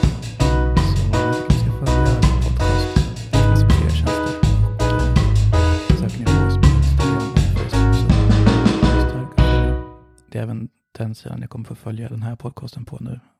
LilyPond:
<<
  \new Staff \with { instrumentName = "Grand piano" } { \time 4/4 \key b \major \tempo 4 = 82 r8 <dis' fis' b'>16 r8. <dis' fis' b'>16 r8 <fis' b'>16 <dis' fis' b'>16 r8. <dis' fis' b'>16 <fis' b'>16 | r8 <dis' gis' b'>16 r8. <dis' gis' b'>16 r8 <gis' b'>16 <dis' gis' b'>16 r8. <dis' gis' b'>16 <gis' b'>16 | r8 <cis' fis' ais'>16 r8. <cis' fis' ais'>16 r8 <fis' ais'>16 <cis' fis' ais'>16 r8. <cis' fis' ais'>16 <fis' ais'>16 | <dis' fis' b'>16 r8 <dis' fis' b'>8 r2 r8. | }
  \new Staff \with { instrumentName = "Clean electric guitar" } { \clef bass \time 4/4 \key b \major b,16 r16 cis16 r16 dis16 r16 b,16 r2 r16 | b,16 r16 cis16 dis16 r2. | fis16 r16 dis16 r16 cis16 r16 cis16 r2 r16 | b,16 r8 b,8 r2 r8. | }
  \new Staff \with { instrumentName = "Fingered electric bass" } { \clef bass \time 4/4 \key b \major r8 b,,8 fis,,8 r8 ais,,16 r16 b,,16 ais,,16 b,,8 fis,,16 r16 | r8 gis,,8 dis,8 r8 gis,,16 r16 ais,,16 b,,16 gis,,8 e,,16 r16 | r8 fis,,8 cis,8 r8 fis,,16 r16 gis,,16 ais,,16 gis,,8 ais,,16 r16 | b,,16 r8 b,,8 r2 r8. | }
  \new DrumStaff \with { instrumentName = "Drums" } \drummode { \time 4/4 <hh bd>16 hh16 hh8 <hh bd ss>16 hh16 hh16 hh16 <hh bd>8 hh16 hh16 <hh bd ss>16 hh16 hho8 | <hh bd>16 hh16 hh8 <hh bd ss>16 hh16 hh16 hh16 <hh bd>8 hh16 hh16 <hh bd ss>16 hh16 hho8 | <hh bd>16 hh16 hh8 <hh bd ss>16 hh16 hh16 hh16 <hh bd>16 ss16 hh16 hh16 <bd sn>16 sn16 sn16 sn16 | <bd sn>8. <cymc bd>16 r4 r4 r4 | }
>>